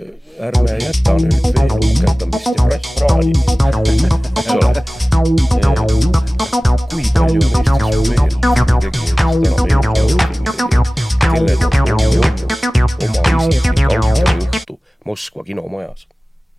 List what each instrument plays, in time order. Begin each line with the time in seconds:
0.54 sub bass B1, acid bass B2, kick, closed hi-hat, maracas
0.67 closed hi-hat, maracas
0.80 open hi-hat
0.93 sub bass B1, closed hi-hat, maracas
1.05 acid bass E3, kick, closed hi-hat, maracas
1.19 closed hi-hat, maracas
1.31 acid bass B2, kick, open hi-hat
1.44 sub bass F#1, acid bass B3, kick, closed hi-hat, maracas
1.56 acid bass C#3, kick, closed hi-hat, maracas
1.69 acid bass A2, closed hi-hat, maracas
1.82 sub bass B1, open hi-hat
1.95 acid bass F#3, closed hi-hat, maracas
2.07 acid bass E3, kick, closed hi-hat, maracas
2.20 sub bass B1, closed hi-hat, maracas
2.33 acid bass A3, open hi-hat
2.45 acid bass B3, closed hi-hat, maracas
2.58 sub bass B1, acid bass B2, kick, closed hi-hat, maracas
2.71 closed hi-hat, maracas
2.84 open hi-hat
2.97 sub bass B1, closed hi-hat, maracas
3.09 acid bass E3, kick, closed hi-hat, maracas
3.21 closed hi-hat, maracas
3.34 acid bass B2, kick, open hi-hat
3.47 sub bass F#1, acid bass B3, kick, closed hi-hat, maracas
3.60 acid bass C#3, kick, closed hi-hat, maracas
3.72 acid bass A2, closed hi-hat, maracas
3.85 sub bass B1, open hi-hat
3.98 acid bass F#3, open hi-hat, maracas
4.11 acid bass E3, kick, closed hi-hat, maracas
4.24 sub bass B1, closed hi-hat, maracas
4.36 acid bass A3, open hi-hat
4.49 acid bass B3, closed hi-hat, maracas
4.61 sub bass B1, acid bass B2, kick, closed hi-hat, maracas
4.74 closed hi-hat, maracas
4.87 open hi-hat
5.00 sub bass B1, closed hi-hat, maracas
5.12 acid bass E3, kick, closed hi-hat, maracas
5.25 closed hi-hat, maracas
5.38 acid bass B2, kick, open hi-hat
5.51 sub bass F#1, acid bass B3, kick, closed hi-hat, maracas
5.62 acid bass C#3, kick, closed hi-hat, maracas
5.76 acid bass A2, closed hi-hat, maracas
5.89 sub bass B1, open hi-hat
6.01 acid bass F#3, closed hi-hat, maracas
6.14 acid bass E3, kick, closed hi-hat, maracas
6.27 sub bass B1, closed hi-hat, maracas
6.39 acid bass A3, open hi-hat
6.53 acid bass B3, closed hi-hat, maracas
6.65 sub bass B1, acid bass B2, kick, closed hi-hat, maracas
6.78 closed hi-hat, maracas
6.90 open hi-hat
7.03 sub bass B1, closed hi-hat, maracas
7.16 acid bass E3, kick, closed hi-hat, maracas
7.29 closed hi-hat, maracas
7.41 acid bass B2, kick, open hi-hat
7.54 sub bass F#1, acid bass B3, kick, closed hi-hat, maracas
7.66 acid bass C#3, kick, closed hi-hat, maracas
7.79 acid bass A2, closed hi-hat, maracas
7.92 sub bass F#1, open hi-hat
8.05 acid bass B2, open hi-hat, maracas
8.17 acid bass D3, kick, closed hi-hat, maracas
8.30 sub bass B1, closed hi-hat, maracas
8.43 acid bass B3, open hi-hat
8.56 acid bass B2, closed hi-hat, maracas
8.68 sub bass B1, acid bass B2, kick, closed hi-hat, mid tom, maracas
8.81 closed hi-hat, maracas
8.94 mid tom, open hi-hat
9.06 sub bass B1, maracas
9.19 acid bass E3, kick, clap, closed hi-hat, maracas
9.32 closed hi-hat, maracas
9.45 acid bass B2, kick, open hi-hat
9.58 sub bass F#1, acid bass B3, kick, closed hi-hat, maracas
9.70 acid bass C#3, kick, closed hi-hat, maracas
9.82 acid bass A2, closed hi-hat, maracas
9.95 sub bass B1, open hi-hat
10.08 acid bass F#3, closed hi-hat, maracas
10.20 acid bass E3, kick, clap, closed hi-hat, maracas
10.34 sub bass B1, closed hi-hat, maracas
10.46 acid bass A3, open hi-hat
10.59 acid bass B3, closed hi-hat, maracas
10.72 sub bass B1, acid bass B2, kick, closed hi-hat, mid tom, maracas
10.85 closed hi-hat, maracas
10.97 mid tom, open hi-hat
11.10 sub bass B1, closed hi-hat, maracas
11.22 acid bass E3, kick, clap, closed hi-hat, maracas
11.36 closed hi-hat, maracas
11.48 acid bass B2, kick, open hi-hat
11.61 sub bass F#1, acid bass B3, kick, closed hi-hat, maracas
11.73 acid bass C#3, kick, clap, closed hi-hat, maracas
11.86 acid bass A2, closed hi-hat, maracas
11.99 sub bass B1, open hi-hat
12.12 acid bass F#3, mid tom, open hi-hat, maracas
12.24 acid bass E3, kick, clap, closed hi-hat, maracas
12.37 sub bass B1, closed hi-hat, maracas
12.50 acid bass A3, open hi-hat
12.63 acid bass B3, closed hi-hat, maracas
12.75 sub bass B1, acid bass B2, kick, closed hi-hat, mid tom, maracas
12.88 closed hi-hat, maracas
13.01 mid tom, open hi-hat
13.13 sub bass B1, closed hi-hat, maracas
13.26 acid bass E3, kick, clap, closed hi-hat, maracas
13.39 closed hi-hat, maracas
13.51 acid bass B2, kick, open hi-hat
13.64 sub bass F#1, acid bass B3, kick, maracas
13.77 acid bass C#3, kick, closed hi-hat, maracas
13.90 acid bass A2, closed hi-hat, maracas
14.02 sub bass B1, open hi-hat
14.15 acid bass F#3, closed hi-hat, maracas
14.27 acid bass E3, kick, clap, closed hi-hat, maracas
14.40 sub bass B1, closed hi-hat, maracas
14.53 acid bass A3, open hi-hat